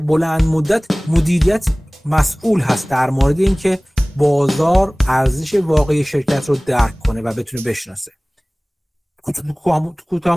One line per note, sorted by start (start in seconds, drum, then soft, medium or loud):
0.39 kick medium
0.39 closed hi-hat medium
0.65 snare soft
0.65 closed hi-hat medium
0.90 snare loud
0.90 closed hi-hat medium
1.16 kick medium
1.16 snare soft
1.16 closed hi-hat medium
1.41 kick loud
1.41 snare soft
1.41 closed hi-hat medium
1.67 kick medium
1.67 closed hi-hat medium
1.93 closed hi-hat medium
2.18 kick medium
2.18 closed hi-hat medium
2.44 closed hi-hat medium
2.69 snare loud
2.69 closed hi-hat medium
2.96 closed hi-hat medium
3.21 kick loud
3.21 closed hi-hat medium
3.47 kick medium
3.47 snare soft
3.47 closed hi-hat soft
3.72 closed hi-hat soft
3.97 kick medium
3.97 closed hi-hat medium
3.97 shaker medium
4.23 closed hi-hat medium
4.49 snare loud
4.49 closed hi-hat medium
4.75 kick medium
4.75 closed hi-hat medium
4.75 shaker soft
5.00 kick loud
5.00 closed hi-hat medium
5.00 shaker medium
5.26 kick medium
5.26 closed hi-hat medium
5.52 snare soft
5.52 closed hi-hat medium
5.52 shaker soft
5.77 kick medium
5.77 closed hi-hat medium
5.77 shaker soft
6.03 closed hi-hat medium
6.03 shaker soft
6.28 snare loud
6.28 closed hi-hat medium
6.28 shaker soft
6.54 snare soft
6.54 closed hi-hat medium
6.79 kick medium
6.79 closed hi-hat medium
6.79 shaker medium
7.05 kick medium
7.05 closed hi-hat medium
7.31 closed hi-hat medium
7.57 shaker medium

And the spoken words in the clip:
بلند مدت مدیریت مسئول هست در مورد اینکه بازار ارزش واقعی شرکت رو درک کنه و بتونه بشناسه. کوتاه